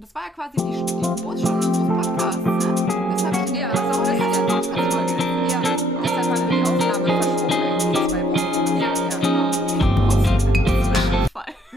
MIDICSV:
0, 0, Header, 1, 5, 480
1, 0, Start_track
1, 0, Tempo, 576923
1, 483, Time_signature, 4, 2, 24, 8
1, 9382, End_track
2, 0, Start_track
2, 0, Title_t, "String machine"
2, 0, Program_c, 0, 50
2, 480, Note_on_c, 0, 53, 74
2, 481, Note_on_c, 0, 67, 79
2, 482, Note_on_c, 0, 57, 69
2, 482, Note_on_c, 0, 60, 70
2, 2383, Note_off_c, 0, 53, 0
2, 2383, Note_off_c, 0, 60, 0
2, 2383, Note_off_c, 0, 67, 0
2, 2384, Note_off_c, 0, 57, 0
2, 2404, Note_on_c, 0, 61, 67
2, 2404, Note_on_c, 0, 68, 78
2, 2405, Note_on_c, 0, 54, 77
2, 2406, Note_on_c, 0, 58, 65
2, 4067, Note_off_c, 0, 61, 0
2, 4067, Note_off_c, 0, 68, 0
2, 4068, Note_off_c, 0, 54, 0
2, 4068, Note_off_c, 0, 58, 0
2, 4084, Note_on_c, 0, 60, 68
2, 4084, Note_on_c, 0, 70, 81
2, 4085, Note_on_c, 0, 62, 66
2, 4086, Note_on_c, 0, 53, 75
2, 5984, Note_off_c, 0, 60, 0
2, 5985, Note_off_c, 0, 62, 0
2, 5985, Note_off_c, 0, 70, 0
2, 6007, Note_on_c, 0, 61, 72
2, 6007, Note_on_c, 0, 63, 64
2, 6009, Note_on_c, 0, 68, 84
2, 8131, Note_off_c, 0, 53, 0
2, 8143, Note_off_c, 0, 61, 0
2, 8144, Note_off_c, 0, 63, 0
2, 8145, Note_off_c, 0, 68, 0
2, 8163, Note_on_c, 0, 69, 69
2, 8164, Note_on_c, 0, 60, 78
2, 8164, Note_on_c, 0, 67, 72
2, 8165, Note_on_c, 0, 77, 88
2, 9382, Note_off_c, 0, 60, 0
2, 9382, Note_off_c, 0, 67, 0
2, 9382, Note_off_c, 0, 69, 0
2, 9382, Note_off_c, 0, 77, 0
2, 9382, End_track
3, 0, Start_track
3, 0, Title_t, "Clean electric guitar"
3, 0, Program_c, 1, 27
3, 476, Note_on_c, 1, 53, 80
3, 482, Note_on_c, 1, 57, 70
3, 488, Note_on_c, 1, 60, 74
3, 494, Note_on_c, 1, 67, 82
3, 820, Note_off_c, 1, 53, 0
3, 823, Note_off_c, 1, 57, 0
3, 826, Note_off_c, 1, 60, 0
3, 829, Note_off_c, 1, 67, 0
3, 844, Note_on_c, 1, 53, 82
3, 851, Note_on_c, 1, 57, 75
3, 857, Note_on_c, 1, 60, 76
3, 864, Note_on_c, 1, 65, 94
3, 928, Note_off_c, 1, 53, 0
3, 932, Note_off_c, 1, 57, 0
3, 934, Note_off_c, 1, 60, 0
3, 938, Note_off_c, 1, 65, 0
3, 1193, Note_on_c, 1, 53, 79
3, 1200, Note_on_c, 1, 57, 70
3, 1207, Note_on_c, 1, 60, 68
3, 1214, Note_on_c, 1, 67, 81
3, 1538, Note_off_c, 1, 53, 0
3, 1542, Note_off_c, 1, 57, 0
3, 1545, Note_off_c, 1, 60, 0
3, 1549, Note_off_c, 1, 67, 0
3, 1565, Note_on_c, 1, 53, 64
3, 1570, Note_on_c, 1, 57, 58
3, 1577, Note_on_c, 1, 60, 62
3, 1584, Note_on_c, 1, 69, 69
3, 1779, Note_off_c, 1, 53, 0
3, 1781, Note_off_c, 1, 57, 0
3, 1785, Note_off_c, 1, 60, 0
3, 1788, Note_off_c, 1, 69, 0
3, 1804, Note_on_c, 1, 53, 77
3, 1808, Note_on_c, 1, 57, 73
3, 1815, Note_on_c, 1, 60, 66
3, 1822, Note_on_c, 1, 67, 84
3, 1888, Note_off_c, 1, 53, 0
3, 1890, Note_off_c, 1, 57, 0
3, 1893, Note_off_c, 1, 60, 0
3, 1897, Note_off_c, 1, 67, 0
3, 2043, Note_on_c, 1, 53, 72
3, 2051, Note_on_c, 1, 57, 62
3, 2057, Note_on_c, 1, 60, 68
3, 2063, Note_on_c, 1, 67, 76
3, 2371, Note_off_c, 1, 53, 0
3, 2375, Note_off_c, 1, 57, 0
3, 2378, Note_off_c, 1, 60, 0
3, 2382, Note_off_c, 1, 67, 0
3, 2390, Note_on_c, 1, 54, 74
3, 2396, Note_on_c, 1, 58, 73
3, 2401, Note_on_c, 1, 61, 71
3, 2409, Note_on_c, 1, 68, 88
3, 2737, Note_off_c, 1, 54, 0
3, 2740, Note_off_c, 1, 58, 0
3, 2743, Note_off_c, 1, 61, 0
3, 2746, Note_off_c, 1, 68, 0
3, 2760, Note_on_c, 1, 54, 78
3, 2767, Note_on_c, 1, 58, 79
3, 2772, Note_on_c, 1, 61, 75
3, 2779, Note_on_c, 1, 66, 92
3, 2846, Note_off_c, 1, 54, 0
3, 2849, Note_off_c, 1, 58, 0
3, 2852, Note_off_c, 1, 61, 0
3, 2855, Note_off_c, 1, 66, 0
3, 3111, Note_on_c, 1, 54, 77
3, 3117, Note_on_c, 1, 58, 77
3, 3124, Note_on_c, 1, 61, 67
3, 3131, Note_on_c, 1, 68, 86
3, 3457, Note_off_c, 1, 54, 0
3, 3460, Note_off_c, 1, 58, 0
3, 3464, Note_off_c, 1, 61, 0
3, 3467, Note_off_c, 1, 68, 0
3, 3484, Note_on_c, 1, 54, 64
3, 3490, Note_on_c, 1, 58, 59
3, 3496, Note_on_c, 1, 61, 62
3, 3502, Note_on_c, 1, 70, 78
3, 3698, Note_off_c, 1, 54, 0
3, 3701, Note_off_c, 1, 58, 0
3, 3704, Note_off_c, 1, 61, 0
3, 3707, Note_off_c, 1, 70, 0
3, 3724, Note_on_c, 1, 54, 81
3, 3731, Note_on_c, 1, 58, 72
3, 3736, Note_on_c, 1, 61, 75
3, 3744, Note_on_c, 1, 68, 83
3, 3808, Note_off_c, 1, 54, 0
3, 3811, Note_off_c, 1, 58, 0
3, 3814, Note_off_c, 1, 61, 0
3, 3817, Note_off_c, 1, 68, 0
3, 3964, Note_on_c, 1, 53, 72
3, 3972, Note_on_c, 1, 60, 68
3, 3977, Note_on_c, 1, 62, 68
3, 3982, Note_on_c, 1, 70, 79
3, 4292, Note_off_c, 1, 53, 0
3, 4296, Note_off_c, 1, 60, 0
3, 4299, Note_off_c, 1, 62, 0
3, 4301, Note_off_c, 1, 70, 0
3, 4315, Note_on_c, 1, 53, 85
3, 4321, Note_on_c, 1, 60, 73
3, 4327, Note_on_c, 1, 62, 78
3, 4333, Note_on_c, 1, 70, 88
3, 4659, Note_off_c, 1, 53, 0
3, 4662, Note_off_c, 1, 60, 0
3, 4665, Note_off_c, 1, 62, 0
3, 4669, Note_off_c, 1, 70, 0
3, 4686, Note_on_c, 1, 53, 83
3, 4692, Note_on_c, 1, 60, 80
3, 4699, Note_on_c, 1, 62, 79
3, 4705, Note_on_c, 1, 69, 100
3, 4769, Note_off_c, 1, 53, 0
3, 4772, Note_off_c, 1, 60, 0
3, 4775, Note_off_c, 1, 62, 0
3, 4778, Note_off_c, 1, 69, 0
3, 5034, Note_on_c, 1, 53, 84
3, 5040, Note_on_c, 1, 60, 75
3, 5047, Note_on_c, 1, 62, 75
3, 5053, Note_on_c, 1, 70, 92
3, 5379, Note_off_c, 1, 53, 0
3, 5382, Note_off_c, 1, 60, 0
3, 5385, Note_off_c, 1, 62, 0
3, 5388, Note_off_c, 1, 70, 0
3, 5409, Note_on_c, 1, 53, 70
3, 5415, Note_on_c, 1, 60, 69
3, 5423, Note_on_c, 1, 62, 69
3, 5428, Note_on_c, 1, 72, 74
3, 5621, Note_off_c, 1, 53, 0
3, 5623, Note_off_c, 1, 60, 0
3, 5627, Note_off_c, 1, 62, 0
3, 5630, Note_off_c, 1, 72, 0
3, 5648, Note_on_c, 1, 53, 81
3, 5653, Note_on_c, 1, 60, 76
3, 5660, Note_on_c, 1, 62, 74
3, 5666, Note_on_c, 1, 70, 94
3, 5730, Note_off_c, 1, 53, 0
3, 5732, Note_off_c, 1, 60, 0
3, 5736, Note_off_c, 1, 62, 0
3, 5739, Note_off_c, 1, 70, 0
3, 5885, Note_on_c, 1, 53, 76
3, 5889, Note_on_c, 1, 61, 63
3, 5896, Note_on_c, 1, 63, 68
3, 5903, Note_on_c, 1, 68, 81
3, 6212, Note_off_c, 1, 53, 0
3, 6214, Note_off_c, 1, 61, 0
3, 6218, Note_off_c, 1, 63, 0
3, 6221, Note_off_c, 1, 68, 0
3, 6232, Note_on_c, 1, 53, 87
3, 6238, Note_on_c, 1, 61, 77
3, 6244, Note_on_c, 1, 63, 81
3, 6251, Note_on_c, 1, 68, 94
3, 6578, Note_off_c, 1, 53, 0
3, 6581, Note_off_c, 1, 61, 0
3, 6584, Note_off_c, 1, 63, 0
3, 6587, Note_off_c, 1, 68, 0
3, 6602, Note_on_c, 1, 53, 94
3, 6608, Note_on_c, 1, 61, 79
3, 6614, Note_on_c, 1, 63, 81
3, 6621, Note_on_c, 1, 67, 103
3, 6687, Note_off_c, 1, 53, 0
3, 6690, Note_off_c, 1, 61, 0
3, 6693, Note_off_c, 1, 63, 0
3, 6696, Note_off_c, 1, 67, 0
3, 6952, Note_on_c, 1, 53, 89
3, 6958, Note_on_c, 1, 61, 76
3, 6962, Note_on_c, 1, 63, 73
3, 6971, Note_on_c, 1, 68, 95
3, 7298, Note_off_c, 1, 53, 0
3, 7301, Note_off_c, 1, 61, 0
3, 7303, Note_off_c, 1, 63, 0
3, 7307, Note_off_c, 1, 68, 0
3, 7322, Note_on_c, 1, 53, 69
3, 7327, Note_on_c, 1, 61, 68
3, 7333, Note_on_c, 1, 63, 69
3, 7339, Note_on_c, 1, 70, 76
3, 7537, Note_off_c, 1, 53, 0
3, 7539, Note_off_c, 1, 61, 0
3, 7543, Note_off_c, 1, 63, 0
3, 7545, Note_off_c, 1, 70, 0
3, 7676, Note_on_c, 1, 53, 66
3, 7683, Note_on_c, 1, 61, 61
3, 7689, Note_on_c, 1, 63, 56
3, 7694, Note_on_c, 1, 68, 67
3, 8134, Note_off_c, 1, 53, 0
3, 8137, Note_off_c, 1, 61, 0
3, 8140, Note_off_c, 1, 63, 0
3, 8143, Note_off_c, 1, 68, 0
3, 8155, Note_on_c, 1, 53, 81
3, 8162, Note_on_c, 1, 57, 73
3, 8167, Note_on_c, 1, 60, 76
3, 8174, Note_on_c, 1, 67, 90
3, 8499, Note_off_c, 1, 53, 0
3, 8503, Note_off_c, 1, 57, 0
3, 8505, Note_off_c, 1, 60, 0
3, 8509, Note_off_c, 1, 67, 0
3, 8523, Note_on_c, 1, 53, 90
3, 8529, Note_on_c, 1, 57, 80
3, 8536, Note_on_c, 1, 60, 78
3, 8544, Note_on_c, 1, 65, 99
3, 8607, Note_off_c, 1, 53, 0
3, 8611, Note_off_c, 1, 57, 0
3, 8614, Note_off_c, 1, 60, 0
3, 8618, Note_off_c, 1, 65, 0
3, 8875, Note_on_c, 1, 53, 82
3, 8880, Note_on_c, 1, 57, 72
3, 8888, Note_on_c, 1, 60, 76
3, 8893, Note_on_c, 1, 67, 91
3, 9219, Note_off_c, 1, 53, 0
3, 9222, Note_off_c, 1, 57, 0
3, 9226, Note_off_c, 1, 60, 0
3, 9228, Note_off_c, 1, 67, 0
3, 9247, Note_on_c, 1, 53, 68
3, 9252, Note_on_c, 1, 57, 65
3, 9259, Note_on_c, 1, 60, 64
3, 9265, Note_on_c, 1, 69, 80
3, 9382, Note_off_c, 1, 53, 0
3, 9382, Note_off_c, 1, 57, 0
3, 9382, Note_off_c, 1, 60, 0
3, 9382, Note_off_c, 1, 69, 0
3, 9382, End_track
4, 0, Start_track
4, 0, Title_t, "Upright bass"
4, 0, Program_c, 2, 32
4, 8162, Note_on_c, 2, 31, 93
4, 8840, Note_off_c, 2, 31, 0
4, 8882, Note_on_c, 2, 31, 77
4, 9382, Note_off_c, 2, 31, 0
4, 9382, End_track
5, 0, Start_track
5, 0, Title_t, "Drums"
5, 485, Note_on_c, 9, 69, 41
5, 568, Note_off_c, 9, 69, 0
5, 731, Note_on_c, 9, 69, 79
5, 814, Note_off_c, 9, 69, 0
5, 861, Note_on_c, 9, 69, 51
5, 944, Note_off_c, 9, 69, 0
5, 975, Note_on_c, 9, 69, 39
5, 1058, Note_off_c, 9, 69, 0
5, 1212, Note_on_c, 9, 69, 67
5, 1296, Note_off_c, 9, 69, 0
5, 1345, Note_on_c, 9, 69, 49
5, 1428, Note_off_c, 9, 69, 0
5, 1446, Note_on_c, 9, 69, 43
5, 1529, Note_off_c, 9, 69, 0
5, 1692, Note_on_c, 9, 69, 64
5, 1775, Note_off_c, 9, 69, 0
5, 1824, Note_on_c, 9, 69, 56
5, 1907, Note_off_c, 9, 69, 0
5, 1929, Note_on_c, 9, 69, 43
5, 2012, Note_off_c, 9, 69, 0
5, 2169, Note_on_c, 9, 69, 72
5, 2252, Note_off_c, 9, 69, 0
5, 2304, Note_on_c, 9, 69, 52
5, 2387, Note_off_c, 9, 69, 0
5, 2414, Note_on_c, 9, 69, 41
5, 2498, Note_off_c, 9, 69, 0
5, 2648, Note_on_c, 9, 69, 78
5, 2731, Note_off_c, 9, 69, 0
5, 2777, Note_on_c, 9, 69, 55
5, 2860, Note_off_c, 9, 69, 0
5, 2887, Note_on_c, 9, 69, 46
5, 2970, Note_off_c, 9, 69, 0
5, 3131, Note_on_c, 9, 69, 76
5, 3214, Note_off_c, 9, 69, 0
5, 3270, Note_on_c, 9, 69, 53
5, 3353, Note_off_c, 9, 69, 0
5, 3368, Note_on_c, 9, 69, 44
5, 3451, Note_off_c, 9, 69, 0
5, 3608, Note_on_c, 9, 69, 81
5, 3691, Note_off_c, 9, 69, 0
5, 3740, Note_on_c, 9, 69, 58
5, 3823, Note_off_c, 9, 69, 0
5, 3854, Note_on_c, 9, 69, 46
5, 3937, Note_off_c, 9, 69, 0
5, 4084, Note_on_c, 9, 69, 83
5, 4167, Note_off_c, 9, 69, 0
5, 4226, Note_on_c, 9, 69, 53
5, 4309, Note_off_c, 9, 69, 0
5, 4333, Note_on_c, 9, 69, 44
5, 4416, Note_off_c, 9, 69, 0
5, 4571, Note_on_c, 9, 69, 78
5, 4654, Note_off_c, 9, 69, 0
5, 4702, Note_on_c, 9, 69, 61
5, 4785, Note_off_c, 9, 69, 0
5, 4809, Note_on_c, 9, 69, 45
5, 4892, Note_off_c, 9, 69, 0
5, 5054, Note_on_c, 9, 69, 79
5, 5137, Note_off_c, 9, 69, 0
5, 5183, Note_on_c, 9, 69, 53
5, 5266, Note_off_c, 9, 69, 0
5, 5291, Note_on_c, 9, 69, 44
5, 5374, Note_off_c, 9, 69, 0
5, 5536, Note_on_c, 9, 69, 85
5, 5619, Note_off_c, 9, 69, 0
5, 5665, Note_on_c, 9, 69, 56
5, 5748, Note_off_c, 9, 69, 0
5, 5772, Note_on_c, 9, 69, 45
5, 5855, Note_off_c, 9, 69, 0
5, 6009, Note_on_c, 9, 69, 88
5, 6092, Note_off_c, 9, 69, 0
5, 6138, Note_on_c, 9, 69, 55
5, 6222, Note_off_c, 9, 69, 0
5, 6252, Note_on_c, 9, 69, 40
5, 6336, Note_off_c, 9, 69, 0
5, 6489, Note_on_c, 9, 69, 86
5, 6572, Note_off_c, 9, 69, 0
5, 6617, Note_on_c, 9, 69, 54
5, 6701, Note_off_c, 9, 69, 0
5, 6729, Note_on_c, 9, 69, 46
5, 6813, Note_off_c, 9, 69, 0
5, 6970, Note_on_c, 9, 69, 88
5, 7053, Note_off_c, 9, 69, 0
5, 7100, Note_on_c, 9, 69, 47
5, 7183, Note_off_c, 9, 69, 0
5, 7210, Note_on_c, 9, 69, 47
5, 7293, Note_off_c, 9, 69, 0
5, 7452, Note_on_c, 9, 69, 79
5, 7535, Note_off_c, 9, 69, 0
5, 7578, Note_on_c, 9, 69, 59
5, 7661, Note_off_c, 9, 69, 0
5, 7687, Note_on_c, 9, 69, 45
5, 7770, Note_off_c, 9, 69, 0
5, 7927, Note_on_c, 9, 69, 74
5, 8010, Note_off_c, 9, 69, 0
5, 8058, Note_on_c, 9, 69, 57
5, 8141, Note_off_c, 9, 69, 0
5, 8162, Note_on_c, 9, 36, 115
5, 8170, Note_on_c, 9, 69, 38
5, 8245, Note_off_c, 9, 36, 0
5, 8253, Note_off_c, 9, 69, 0
5, 8293, Note_on_c, 9, 63, 77
5, 8376, Note_off_c, 9, 63, 0
5, 8408, Note_on_c, 9, 69, 79
5, 8491, Note_off_c, 9, 69, 0
5, 8534, Note_on_c, 9, 36, 58
5, 8540, Note_on_c, 9, 69, 53
5, 8617, Note_off_c, 9, 36, 0
5, 8623, Note_off_c, 9, 69, 0
5, 8649, Note_on_c, 9, 69, 47
5, 8732, Note_off_c, 9, 69, 0
5, 8776, Note_on_c, 9, 75, 73
5, 8781, Note_on_c, 9, 63, 58
5, 8859, Note_off_c, 9, 75, 0
5, 8864, Note_off_c, 9, 63, 0
5, 8882, Note_on_c, 9, 36, 99
5, 8882, Note_on_c, 9, 69, 74
5, 8965, Note_off_c, 9, 36, 0
5, 8965, Note_off_c, 9, 69, 0
5, 9018, Note_on_c, 9, 69, 51
5, 9101, Note_off_c, 9, 69, 0
5, 9113, Note_on_c, 9, 39, 81
5, 9124, Note_on_c, 9, 63, 79
5, 9127, Note_on_c, 9, 69, 49
5, 9197, Note_off_c, 9, 39, 0
5, 9207, Note_off_c, 9, 63, 0
5, 9210, Note_off_c, 9, 69, 0
5, 9382, End_track
0, 0, End_of_file